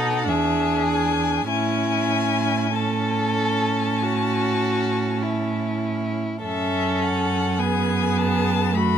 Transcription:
Already playing: B2 D#4 A4 F#5
0.28 E2 D4 G#4 E5
0.86 G#5
1.48 A2 C#4 E4 G#5
2.75 C#4 A4 A5
4.02 F#4
5.22 E4
6.42 F#2 C#4 A4 E5
7.02 F#5
7.58 B3 G#4 G#5
8.17 A5
8.73 A3 F#4 B5

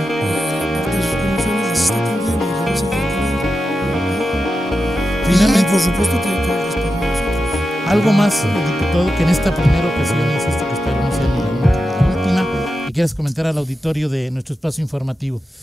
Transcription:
Already playing: D#3 A#3 C#4 D#4 G4 A#4 C#5 D#5 G5 C#6
0.08 A#3 C#4 D#4 G4 A#4
0.21 G2
0.34 D#3 A#3 C#4 D#4 G4 C#5
0.60 D#2 A#3 C#4 D#4 G4 A#4
0.85 A#1 D#3 A#3 C#4 D#4 G4 A#4
1.11 F1 C#4 D#4 G4 A#4
1.36 A#1 A#2 F3 A#3 C#4 F4 G#4 A#4 F5 G#5 C#6
1.62 C#4 F4 G#4 A#4
1.76 F2
1.88 A#2 F3 A#3 C#4 F4 G#4 A#4
2.14 C#4 F4 G#4 A#4
2.28 D#2
2.39 A#2 F3 A#3 C#4 F4 G#4 A#4
2.65 C#2 A#3 C#4 F4 G#4 A#4
2.90 G#1 A#2 F3 A#3 C#4 F4 G#4 A#4
3.17 C#2 C#4 F4 G#4 A#4
3.42 F#1 F#2 C#3 F#3 C#4 D#4 F#4 A#4 D#5 F#5
3.68 C#4 D#4 F#4 A#4
3.81 C#2
3.93 F#2 C#3 F#3 A#3 C#4 D#4 F#4 A#4
4.19 A#3 C#4 D#4 F#4 A#4
4.33 C#2
4.44 F#2 C#3 F#3 C#4 D#4 F#4 A#4
4.70 A#1 A#3 C#4 D#4 F#4 A#4
4.96 F#1 F#2 C#3 F#3 C#4 D#4 F#4 G#4
5.21 F1 A#2 F3 A#3 C#4 F4 G#4 A#4 F5 G#5
5.48 C#4
5.73 C#4 F4 G#4 A#4
5.86 F1
5.98 F2 A#2 F3 A#3 C#4 F4 G#4 A#4
6.24 A#3 C#4 F4 G#4 A#4
6.37 C#2
6.49 A#2 F3 A#3 C#4 F4 G#4 A#4
6.74 G#1 A#3 C#4 F4 G#4 A#4
7.00 F1 A#2 F3 A#3 C#4 F4 G#4 A#4
7.26 A#1 C#4 F4 G#4 A#4
7.52 D#2 D#3 A#3 C#4 D#4 G4 A#4 D#5 G5
7.78 C#4 D#4 G4 A#4
7.91 A#2
8.03 D#3 A#3 C#4 D#4 G4 A#4
8.29 A#3 C#4 D#4 G4 A#4
8.42 G2
8.54 D#3 A#3 C#4 D#4 G4 A#4
8.80 D#2 A#3 C#4 D#4 G4 C5
9.06 A#1 D#3 A#3 C#4 D#4 G4 A#4
9.32 F1 C#4 D#4 G4 A#4
9.51 D#4
9.57 A#1 A#2 F3 A#3 C#4 F4 G#4 A#4 F5 G#5
9.83 C#4 F4 G#4 A#4
9.96 F2
10.09 A#2 C#4 F4 G#4 A#4
10.34 C#4 F4 G#4 A#4
10.47 D#2
10.59 A#2 F3 A#3 C#4 F4 G#4 A#4
10.85 C#2 C#4 F4 G#4 A#4
11.10 G#1 A#2 F3 A#3 C#4 F4 G#4 A#4
11.36 A#1 C#4 F4 G#4 A#4
11.50 A#1
11.62 F#1 F#3 A#3 C#4 F#4 A#4 C#5 F#5 C#6
11.88 A#3 C#4 F#4 G#4
12.01 C#2
12.13 F#2 A#3 C#4 F#4 A#4
12.39 A#3 C#4 F#4 A#4
12.52 C#2
12.64 A#3 C#4 F#4 A#4

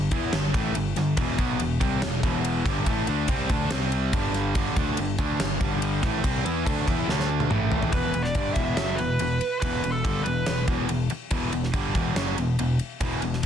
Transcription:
Already playing: G1
0.11 E2 E3 B3 E4, kick, ride
0.32 G1 G2 D3, snare, ride
0.54 A1 A2 E3 A3, kick, ride
0.74 G1 G2 D3, ride
0.96 G1 G2 D3, snare, ride
1.17 E1 E2 B2 E3, kick, ride
1.38 B1 B2 F#3 B3, kick, ride
1.59 E1 E2 B2, ride
1.80 C2 C3 G3 C4, kick, ride
2.02 E1 E2 B2, snare, ride
2.23 E1 E2 B2 E3, kick, ride
2.45 ride
2.66 G1 G2 D3 G3, kick, snare, ride
2.86 A1 A2 E3 A3, kick, ride
3.07 D2 D3 A3 D4, ride
3.28 C2 C3 G3 C4, kick, ride
3.49 D2 D3 A3 D4, kick, ride
3.71 C2 C3 G3 C4, snare, ride
3.92 ride
4.13 G1 G2 D3 G3, kick, ride
4.34 snare, ride
4.55 G1 G2 D3 G3, kick, ride
4.76 D2 D3 A3 D4, kick, ride
4.97 G1 G2 D3, ride
5.18 D2 D3 A3 D4, kick, ride
5.40 G1 G2 D3, snare, ride
5.60 G1 G2 D3 G3, kick, ride
5.82 ride
6.03 A1 A2 E3 A3, kick, snare, ride
6.24 C2 C3 G3 C4, kick, ride
6.45 E2 E3 B3 E4, ride
6.66 D2 D3 A3 D4, kick, ride
6.87 E2 E3 B3 E4, kick, ride
7.08 D2 D3 A3 D4, snare
7.20 snare
7.40 high tom
7.50 A1 A2 E3 A3, mid tom
7.72 floor tom
7.83 floor tom
7.92 E1 E2 B2 E3 B4, kick, ride
8.14 E1 E2 B2, ride
8.23 D5, snare
8.35 G1 G2 D3 G3, kick, ride
8.54 E1 E2 B2 E3 E5, kick, ride
8.75 F#1 F#2 C#3 E5, snare, ride
8.79 F#3
8.95 E1 E2 B4, ride
9.00 B2
9.19 E1 E2 B2, ride
9.41 ride
9.60 E1 E2 B4, kick, ride
9.65 B2 E3
9.83 E1 E2 B2, ride
9.92 A4
10.05 G1 G2 D3 G3, kick, ride
10.24 E1 E2 B2 B4, ride
10.46 E1 E2 B2, snare, ride
10.68 E1 E2 B2 E3, kick, ride
10.89 E1 E2 B2, ride
11.10 muted picked electric bass stroke, muted distorted electric guitar stroke, ride
11.31 E1 E2 B2 E3, kick, ride
11.52 E1 E2 B2, ride
11.64 snare
11.73 G1 G2 D3 G3, kick, ride
11.95 E1 E2 B2 E3, kick, ride
12.15 F#1 F#2 C#3 F#3, snare, ride
12.37 E1 E2 B2, ride
12.59 E1 E2 B2, ride
12.79 ride
13.00 E1 E2 B2 E3, kick, ride
13.22 E1 E2 B2, ride
13.33 snare

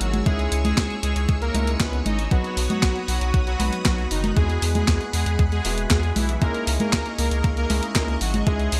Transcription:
Already playing: G#3 C#4 D#4 E4 G#4 C#5 C#6 E6
0.01 G#1 F#3 F#4, closed hi-hat
0.14 closed hi-hat, high conga
0.26 C#2 G#3 C#4 D#4 E4 G#4, kick, closed hi-hat
0.39 closed hi-hat
0.52 C#2, closed hi-hat
0.65 G#3 G#4, closed hi-hat, high conga
0.77 C#2, kick, snare, clap, closed hi-hat
0.90 closed hi-hat
1.03 C#2 G#3 G#4, closed hi-hat
1.16 C#2, closed hi-hat
1.29 C#2, kick, closed hi-hat
1.42 A#3 A#4, closed hi-hat
1.54 C#2 G#3 C#4 D#4 E4, closed hi-hat, high conga
1.67 closed hi-hat
1.80 C#2 B3 B4, kick, snare, clap, closed hi-hat
1.93 closed hi-hat
2.06 G#1 D#4 D#5, closed hi-hat, high conga
2.19 closed hi-hat
2.31 B1 F#3 B3 D#4 F#4 B4 B5 D#6, kick, closed hi-hat
2.44 closed hi-hat
2.57 B1, open hi-hat
2.70 F#3 F#4, closed hi-hat, high conga
2.83 B1, kick, snare, clap, closed hi-hat
2.96 closed hi-hat
3.08 B1 F#3 F#4, open hi-hat
3.21 B1, closed hi-hat
3.34 B1, kick, closed hi-hat
3.47 F#3 F#4, closed hi-hat
3.60 B1 B3 D#4 F#4 B4, open hi-hat, high conga
3.73 closed hi-hat
3.85 B1 F#3 F#4, kick, snare, clap, closed hi-hat
3.98 closed hi-hat
4.11 F#1 D#3 D#4, open hi-hat
4.24 closed hi-hat, high conga
4.37 E2 G#3 B3 E4 F#4 G#4 F#5, kick, closed hi-hat
4.50 closed hi-hat
4.62 E2, open hi-hat
4.75 G#3 G#4, closed hi-hat, high conga
4.88 E2, kick, snare, clap, closed hi-hat
5.01 closed hi-hat
5.13 E2 G#3 G#4, open hi-hat
5.26 E2, closed hi-hat
5.39 E2, kick, closed hi-hat
5.52 G#3 G#4, closed hi-hat
5.65 E1 G#3 B3 E4 F#4, open hi-hat
5.78 closed hi-hat
5.90 E2 G#3 G#4, kick, snare, clap, closed hi-hat
6.03 closed hi-hat
6.16 B1 E3 E4, open hi-hat, high conga
6.29 closed hi-hat
6.42 C#2 G#3 A#3 C#4 D#4 E4 A#4 D#5 C#6, kick, closed hi-hat
6.54 closed hi-hat
6.67 C#2, open hi-hat
6.80 A#3 A#4, closed hi-hat, high conga
6.93 C#2, kick, snare, clap, closed hi-hat
7.06 closed hi-hat
7.18 C#2 A#3 A#4, open hi-hat
7.31 C#2, closed hi-hat
7.44 C#2, kick, closed hi-hat
7.57 A#3 A#4, closed hi-hat
7.70 C#2 G#3 C#4 D#4 E4, open hi-hat, high conga
7.83 closed hi-hat
7.95 C#2 A#3 A#4, kick, snare, clap, closed hi-hat
8.08 closed hi-hat
8.21 G#1 F#3 F#4, open hi-hat
8.34 closed hi-hat, high conga
8.47 C#2 G#3 C#4 D#4 E4 G#4, kick, closed hi-hat
8.59 closed hi-hat
8.72 C#2, open hi-hat

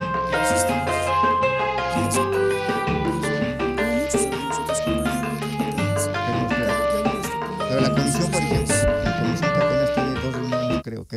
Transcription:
Already playing: C2 C5
0.14 high bongo, high conga, long guiro
0.32 D#4 C5 F5, high bongo, high conga
0.50 F2, high bongo, low bongo, high conga, short guiro
0.69 G#4, high bongo, high conga, short guiro, claves
0.87 F4 C5 D#5, high bongo, high conga, long guiro
1.05 G#4 C5, high bongo, high conga
1.23 C5, high bongo, high conga, short guiro, claves
1.41 C2 G#4 C5, high conga, short guiro
1.59 G#4, high bongo, high conga, long guiro
1.77 F4, high bongo, high conga
1.95 G1, high bongo, low bongo, high conga, short guiro, claves
2.14 G4 G#4 C5, high bongo, high conga, short guiro
2.32 G4 B4, high bongo, high conga, long guiro, claves
2.50 B4, high bongo, high conga
2.68 G4, high bongo, high conga, short guiro
2.86 D2 B4, high bongo, low conga, short guiro, claves
3.05 low bongo, high conga, long guiro
3.23 D4, high bongo, high conga
3.41 C2, high conga, short guiro
3.59 G4, low bongo, high conga, short guiro, claves
3.78 D4, high bongo, long guiro
3.96 high bongo, high conga
4.14 G4, high bongo, high conga, short guiro, claves
4.32 D#2 A#4, high conga, short guiro
4.50 high bongo, high conga, long guiro
4.68 D#5, high bongo, high conga
4.86 D2, high bongo, low bongo, high conga, short guiro, claves
5.05 F4, high bongo, high conga, short guiro
5.23 high bongo, high conga, long guiro, claves
5.41 G#4, high bongo, high conga
5.59 high bongo, high conga, short guiro
5.77 G1 D4, low conga, short guiro, claves
5.96 high bongo, high conga, long guiro
6.14 F4, high bongo, high conga
6.32 C2, high bongo, low bongo, high conga, short guiro
6.50 D4, high bongo, high conga, short guiro, claves
6.69 D4, high bongo, long guiro
6.87 high bongo, high conga
7.05 G4, high bongo, high conga, short guiro, claves
7.23 D#2 A#4, high conga, short guiro
7.42 high bongo, high conga, long guiro
7.60 D#5, high bongo, high conga
7.78 D2, high bongo, low bongo, high conga, short guiro, claves
7.96 F4, high bongo, high conga, short guiro
8.15 high bongo, high conga, long guiro, claves
8.33 G#4, high bongo, high conga
8.51 high bongo, high conga, short guiro
8.69 G1 D4, high conga, short guiro, claves
8.81 high conga
8.87 high bongo, long guiro
9.06 F4, high bongo, low conga
9.18 low conga
9.24 C2, high bongo, low bongo, short guiro
9.30 low conga
9.42 D4, high bongo, low conga, short guiro, claves
9.55 low conga
9.61 D4, high bongo, high conga, long guiro
9.79 high bongo, high conga
9.97 G4, high bongo, high conga, short guiro, claves
10.15 D#2 A#4, high conga, short guiro
10.34 high bongo, high conga, long guiro
10.52 D#5, high bongo, high conga
10.70 D2, high bongo, low bongo, high conga, short guiro, claves

